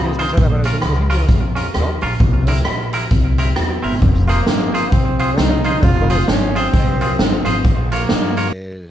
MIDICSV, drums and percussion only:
0, 0, Header, 1, 2, 480
1, 0, Start_track
1, 0, Tempo, 453858
1, 409, Time_signature, 4, 2, 24, 8
1, 9020, End_track
2, 0, Start_track
2, 0, Title_t, "Drums"
2, 199, Note_on_c, 9, 42, 91
2, 304, Note_off_c, 9, 42, 0
2, 391, Note_on_c, 9, 42, 64
2, 397, Note_on_c, 9, 36, 116
2, 497, Note_off_c, 9, 42, 0
2, 502, Note_off_c, 9, 36, 0
2, 673, Note_on_c, 9, 42, 97
2, 778, Note_off_c, 9, 42, 0
2, 864, Note_on_c, 9, 37, 102
2, 868, Note_on_c, 9, 42, 71
2, 970, Note_off_c, 9, 37, 0
2, 973, Note_off_c, 9, 42, 0
2, 1167, Note_on_c, 9, 42, 89
2, 1273, Note_off_c, 9, 42, 0
2, 1357, Note_on_c, 9, 42, 78
2, 1361, Note_on_c, 9, 36, 122
2, 1462, Note_off_c, 9, 42, 0
2, 1467, Note_off_c, 9, 36, 0
2, 1652, Note_on_c, 9, 42, 82
2, 1758, Note_off_c, 9, 42, 0
2, 1844, Note_on_c, 9, 37, 107
2, 1844, Note_on_c, 9, 42, 69
2, 1949, Note_off_c, 9, 37, 0
2, 1950, Note_off_c, 9, 42, 0
2, 2127, Note_on_c, 9, 46, 50
2, 2233, Note_off_c, 9, 46, 0
2, 2327, Note_on_c, 9, 42, 68
2, 2329, Note_on_c, 9, 36, 112
2, 2433, Note_off_c, 9, 42, 0
2, 2435, Note_off_c, 9, 36, 0
2, 2610, Note_on_c, 9, 42, 96
2, 2715, Note_off_c, 9, 42, 0
2, 2801, Note_on_c, 9, 37, 114
2, 2804, Note_on_c, 9, 42, 71
2, 2906, Note_off_c, 9, 37, 0
2, 2910, Note_off_c, 9, 42, 0
2, 3094, Note_on_c, 9, 42, 90
2, 3200, Note_off_c, 9, 42, 0
2, 3284, Note_on_c, 9, 42, 78
2, 3290, Note_on_c, 9, 36, 102
2, 3390, Note_off_c, 9, 42, 0
2, 3396, Note_off_c, 9, 36, 0
2, 3575, Note_on_c, 9, 42, 82
2, 3680, Note_off_c, 9, 42, 0
2, 3766, Note_on_c, 9, 37, 117
2, 3766, Note_on_c, 9, 42, 77
2, 3871, Note_off_c, 9, 37, 0
2, 3872, Note_off_c, 9, 42, 0
2, 4053, Note_on_c, 9, 46, 51
2, 4159, Note_off_c, 9, 46, 0
2, 4248, Note_on_c, 9, 42, 65
2, 4251, Note_on_c, 9, 36, 102
2, 4353, Note_off_c, 9, 42, 0
2, 4357, Note_off_c, 9, 36, 0
2, 4535, Note_on_c, 9, 42, 92
2, 4641, Note_off_c, 9, 42, 0
2, 4722, Note_on_c, 9, 38, 105
2, 4726, Note_on_c, 9, 42, 70
2, 4828, Note_off_c, 9, 38, 0
2, 4832, Note_off_c, 9, 42, 0
2, 5017, Note_on_c, 9, 42, 95
2, 5123, Note_off_c, 9, 42, 0
2, 5206, Note_on_c, 9, 36, 107
2, 5208, Note_on_c, 9, 42, 73
2, 5312, Note_off_c, 9, 36, 0
2, 5313, Note_off_c, 9, 42, 0
2, 5491, Note_on_c, 9, 42, 79
2, 5597, Note_off_c, 9, 42, 0
2, 5685, Note_on_c, 9, 38, 112
2, 5686, Note_on_c, 9, 42, 77
2, 5791, Note_off_c, 9, 38, 0
2, 5792, Note_off_c, 9, 42, 0
2, 5966, Note_on_c, 9, 42, 84
2, 6072, Note_off_c, 9, 42, 0
2, 6160, Note_on_c, 9, 42, 64
2, 6164, Note_on_c, 9, 36, 119
2, 6265, Note_off_c, 9, 42, 0
2, 6270, Note_off_c, 9, 36, 0
2, 6448, Note_on_c, 9, 42, 97
2, 6554, Note_off_c, 9, 42, 0
2, 6641, Note_on_c, 9, 38, 107
2, 6644, Note_on_c, 9, 42, 65
2, 6746, Note_off_c, 9, 38, 0
2, 6750, Note_off_c, 9, 42, 0
2, 6936, Note_on_c, 9, 42, 92
2, 7041, Note_off_c, 9, 42, 0
2, 7123, Note_on_c, 9, 42, 86
2, 7124, Note_on_c, 9, 36, 115
2, 7229, Note_off_c, 9, 36, 0
2, 7229, Note_off_c, 9, 42, 0
2, 7412, Note_on_c, 9, 42, 77
2, 7517, Note_off_c, 9, 42, 0
2, 7605, Note_on_c, 9, 38, 120
2, 7606, Note_on_c, 9, 42, 71
2, 7711, Note_off_c, 9, 38, 0
2, 7712, Note_off_c, 9, 42, 0
2, 7882, Note_on_c, 9, 42, 94
2, 7987, Note_off_c, 9, 42, 0
2, 8083, Note_on_c, 9, 42, 61
2, 8087, Note_on_c, 9, 36, 117
2, 8189, Note_off_c, 9, 42, 0
2, 8193, Note_off_c, 9, 36, 0
2, 8373, Note_on_c, 9, 42, 94
2, 8479, Note_off_c, 9, 42, 0
2, 8556, Note_on_c, 9, 38, 114
2, 8560, Note_on_c, 9, 42, 76
2, 8662, Note_off_c, 9, 38, 0
2, 8666, Note_off_c, 9, 42, 0
2, 8851, Note_on_c, 9, 42, 96
2, 8957, Note_off_c, 9, 42, 0
2, 9020, End_track
0, 0, End_of_file